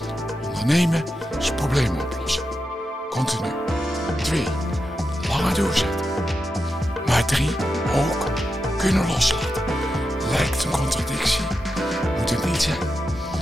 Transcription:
Already playing: A1 A3 B3 D4 E4 G4 E5 A5 D6
0.03 high bongo, shaker
0.18 low bongo, shaker
0.29 cross-stick, shaker
0.43 high bongo, shaker
0.56 low conga, shaker
0.81 shaker
0.96 low bongo, shaker
1.07 high bongo, shaker
1.21 cross-stick, shaker
1.31 C2 A3 C4 D4 A4 C6 D6, low conga, shaker
1.36 E4 F4
1.44 G4
1.48 cross-stick, low bongo, shaker
1.59 low conga, shaker
1.74 low bongo, shaker
1.86 shaker
2.00 cross-stick, shaker
2.12 high bongo, shaker
2.26 low bongo, shaker
2.38 cross-stick, shaker
2.51 high bongo, shaker
3.17 A5
3.41 A3 C4 D4 E4 A4 F5
3.68 D2 F3 A3 B3 D4 E4 F4 E5 B5 D6, kick, crash, shaker
3.84 shaker
3.95 open hi-hat, shaker
4.09 D2, cross-stick, shaker
4.20 kick, clap, shaker
4.35 shaker
4.46 D2, cross-stick, open hi-hat, shaker
4.61 shaker
4.73 kick, shaker
4.99 D2, open hi-hat, shaker
5.13 shaker
5.24 kick, clap, shaker
5.39 B1 A4, cross-stick, shaker
5.51 D2 B4, open hi-hat, shaker
5.65 A4, cross-stick, shaker
5.77 E2 G3 B3 D4 E4 G4, kick, shaker
5.92 shaker
6.03 open hi-hat, shaker
6.17 E2, cross-stick, shaker
6.29 kick, clap, shaker
6.44 shaker
6.55 E2, open hi-hat, shaker
6.70 shaker
6.82 kick, shaker
6.96 cross-stick
7.08 D2, snare, open hi-hat, shaker
7.22 shaker
7.34 B1, kick, clap, shaker
7.48 cross-stick, snare, shaker
7.59 E2 G3 B3 D4 E4 A4, open hi-hat, shaker
7.74 snare, shaker
7.85 A1 G3 B3 D4 E4 A4 A5, kick, shaker
8.01 shaker
8.12 open hi-hat, shaker
8.26 A1, cross-stick, shaker
8.38 kick, clap, shaker
8.53 shaker
8.64 A1, cross-stick, open hi-hat, shaker
8.78 shaker
8.90 kick, shaker
9.16 A1, open hi-hat, shaker
9.31 A4, shaker
9.42 B4, kick, clap, shaker
9.57 G1 A4, cross-stick, shaker
9.67 C2 G3 C4 D4 E4 A4 C6, open hi-hat, shaker
9.83 cross-stick, shaker
9.94 C2, kick, shaker
10.10 shaker
10.21 open hi-hat, shaker
10.35 C2, cross-stick, shaker
10.46 kick, clap, shaker
10.61 shaker
10.72 C2, open hi-hat, shaker
10.87 shaker
10.99 kick, snare, shaker
11.13 snare, shaker
11.25 A1, snare, open hi-hat, shaker
11.39 snare, shaker
11.51 G1, kick, snare, shaker
11.65 snare, shaker
11.76 C2 G3 C4 D4 E4 B4, snare, open hi-hat, shaker
11.91 snare, shaker
12.03 D2 F3 B3 D4 E4 A4 B5, kick, low conga, shaker
12.18 shaker
12.29 open hi-hat, shaker
12.44 D2, cross-stick, shaker
12.55 kick, clap, high bongo, shaker
12.70 low bongo, shaker
12.81 D2, cross-stick, open hi-hat, shaker
12.96 shaker
13.08 kick, low conga, shaker
13.34 D2, open hi-hat, high bongo, shaker

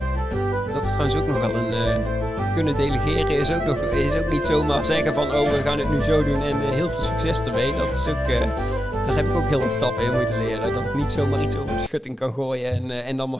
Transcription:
Already playing: C2
0.00 E3 G3 C4 G4 C5
0.14 G3 C4 G4 A4
0.30 G1 G3 B3 D4 G4
0.50 B3 D4 G4 B4
0.66 G1 G3 B3 D4 A4
0.70 G4
0.83 G1 G3 B3 D4 G4
1.01 G3 B3 D4 G4
1.17 B3 D4 G4
1.33 A1 A2 E3 A3 C4 E4 C5
1.53 A3 C4 E4 C5
1.68 A1 E3 A3 C4 E4 B4
1.85 A1 A2 E3 A3 C4 E4 D5
2.04 E3 A3 C4 E4 C5
2.20 A3 C4 E4 A4
2.37 G1 G3 B3 D4 G4
2.56 B3 D4 G4 B4
2.72 G1 G3 B3 D4 G4 A4
2.88 G1 G3 B3 D4 G4
3.07 G3 B3 D4 G4
3.24 B3 D4 G4
3.40 F1 F2 C3 F3 G3 A3 F4 G5
3.58 F3 G3 A3 F4 E5
3.75 F1 F3 G3 A3 F4 D5
3.91 F1 F2 C3 F3 G3 A3 F4 C5
4.10 F3 G3 A3 F4 D5
4.26 F3 G3 A3 F4 C5
4.44 D2 A2 F3 A3 D4 E4 B4
4.62 F3 A3 D4 E4 A4
4.74 C5 D5
4.79 D2 F3 A3 D4 E4
4.94 D2 A2 F3 A3 D4 E4 D5
5.13 F3 A3 D4 E5
5.18 E4
5.30 A3 D4 E4 F5
5.34 F3
5.46 G1 G3 A3 B3 D4 D5
5.65 A3 B3 D4 C5
5.78 C5
5.82 G1 G3 A3 B3 D4 B4
5.99 G1 G3 A3 B3 D4 D5
6.18 G3 A3 B3 D4 C5
6.34 A3 B3 D4 A4
6.50 A1 A2 E3 G3 C4 E4 A4
6.70 G3 C4 E4 C5
6.85 A1 E3 G3 C4 E4 B4
7.01 A1 A2 E3 G3 C4 E4 A4
7.21 E3 G3 C4 E4
7.36 G3 C4 E4
7.52 C2 C3 E3 G3 C4 E4 C5
7.72 G3 C4 E4 C5
7.88 C2 E3 G3 C4 E4 B4
8.04 C2 C3 E3 G3 C4 E4 D5
8.24 E3 G3 C4 E4 C5
8.40 G3 C4 E4 A4
8.56 G1 G3 B3 D4 G4
8.71 C5
8.75 B3 D4 G4 B4
8.92 G1 G3 B3 D4 G4 A4
9.08 G1 G3 B3 D4 G4
9.27 G3 B3 D4 G4
9.44 B3 D4 G4
9.60 A1 A2 A3 C4 E4 A4 C5
9.79 C4 E4 A4 C5
9.95 A1 A3 C4 E4 A4 B4
10.11 A1 A2 A3 C4 E4 A4 D5
10.30 A3 C4 E4 A4 C5
10.44 G4 A4
10.48 C4 E4 A4
10.63 G1 G3 B3 D4 G4
10.83 B3 D4 G4 B4
10.99 G1 G3 B3 D4 G4 A4
11.15 G1 G3 B3 D4 G4
11.34 G3 B3 D4 G4
11.50 B3 D4 G4
11.67 F1 F2 C3 F3 G3 A3 F4 G5

